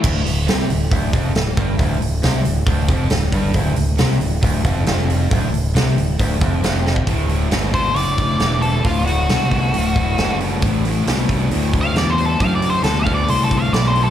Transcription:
<<
  \new Staff \with { instrumentName = "Lead electric guitar" } { \time 4/4 \key c \lydian \tempo 4 = 136 r1 | r1 | r1 | r1 |
r4. c''8 d''4. a'8 | f'8 fis'2. r8 | r2 \tuplet 3/2 { r4 f''8 d''8 c''8 a'8 } | \tuplet 3/2 { f''8 d''8 c''8 a'8 f''8 d''8 c''8 a'8 f''8 d''8 c''8 a'8 } | }
  \new Staff \with { instrumentName = "Overdriven electric guitar" } { \clef bass \time 4/4 \key c \lydian d,8 d,8 c8 d,8 d,8 f,8 d,8 g,8 | d,8 d,8 c8 d,8 d,8 f,8 d,8 g,8 | d,8 d,8 c8 d,8 d,8 f,8 f,4 | d,8 d,8 c8 d,8 d,8 f,8 f,4 |
<d, a,>8 <d, a,>8 <d, b,>8 <d, b,>8 <d, a,>8 <d, a,>8 <d, b,>8 <d, b,>8 | <d, a,>8 <d, a,>8 <d, b,>8 <d, b,>8 <d, a,>8 <d, a,>8 <d, b,>8 <d, b,>8 | <d, a,>8 <d, a,>8 <d, b,>8 <d, b,>8 <d, a,>8 <d, a,>8 <d, b,>8 <d, b,>8 | <d, a,>8 <d, a,>8 <d, b,>8 <d, b,>8 <d, a,>8 <d, a,>8 <d, b,>8 <d, b,>8 | }
  \new Staff \with { instrumentName = "Fingered electric bass" } { \clef bass \time 4/4 \key c \lydian d,,8 d,,8 c,8 d,,8 d,,8 f,,8 d,,8 g,,8 | d,,8 d,,8 c,8 d,,8 d,,8 f,,8 d,,8 g,,8 | d,,8 d,,8 c,8 d,,8 d,,8 f,,8 f,,4 | d,,8 d,,8 c,8 d,,8 d,,8 f,,8 f,,4 |
d,,4 g,,4 fis,,4 e,,4 | d,,4 c,4 d,,4 fis,,4 | a,,4 c,4 d,4 e,4 | fis,4 d,4 c,4 b,,4 | }
  \new DrumStaff \with { instrumentName = "Drums" } \drummode { \time 4/4 <cymc bd>8 hho8 <hho sn>8 hho8 <hho bd>8 <hho bd>8 <hho sn>8 <hho bd>8 | <hho bd>8 hho8 <hho sn>8 hho8 <hho bd>8 <hho bd>8 <hho sn>8 <hho bd>8 | <hho bd>8 hho8 <hho sn>8 hho8 <hho bd>8 <hho bd>8 <hho sn>8 hho8 | <hho bd>8 hho8 <hho sn>8 hho8 <hho bd>8 <hho bd>8 <hho sn>8 sn16 bd16 |
<hho bd>8 hho8 <hho sn>8 <hho bd>8 hho8 <hho bd>8 <hho sn>8 hho8 | <hho bd>8 hho8 <hho sn>8 <hho bd>8 hho8 <hho bd>8 <hho sn>8 hho8 | <hho bd>8 hho8 <hho sn>8 <hho bd>8 hho8 <hho bd>8 <hho sn>8 hho8 | <hho bd>8 hho8 <hho sn>8 <hho bd>8 hho8 <hho bd>8 <hho sn>8 hho8 | }
>>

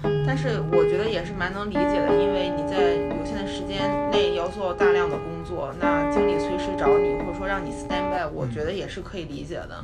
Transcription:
\new Staff \with { instrumentName = "Steel-string acoustic guitar" } { \time 12/8 \key e \dorian \tempo 4. = 59 << { gis'4 gis'4. d'8 gis'4 gis'4. d'8 | gis'4 gis'4. d'8 gis'4 gis'4. d'8 | } \\ { e4 r8 e4 r8 e4 r8 e4 r8 | e4 r8 e4 r8 e4 r8 e4 r8 | } >> }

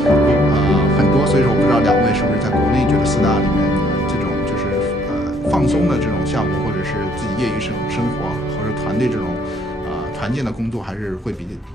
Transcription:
<<
  \new Staff \with { instrumentName = "Violin section" } { \time 4/4 \key d \major \tempo 4 = 43 <b' d''>2 <b' d''>2 | <a' d''>1 | }
  \new Staff \with { instrumentName = "Grand piano" } { \time 4/4 \key d \major << { d''4. fis''8 g''4. r8 | <d, d fis d' a' d''>1 | } \\ { d,16 d16 g16 d'16 b'16 d'16 b'16 d'16 d,16 d16 g16 d'16 b'16 d'16 b'16 d'16 | r1 | } >> }
  \new Staff \with { instrumentName = "Viola section" } { \time 4/4 \key d \major <g b>2 <g b>2 | <fis d'>1 | }
  \new Staff \with { instrumentName = "Cello section" } { \clef bass \time 4/4 \key d \major d1 | d1 | }
>>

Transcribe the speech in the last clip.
不呃很多，所以说我不知道两位是不是在国内觉得四大里面你们这种就是呃放松的这种项目，或者是自己业余生生活或者团队这种啊团建的工作，还是会比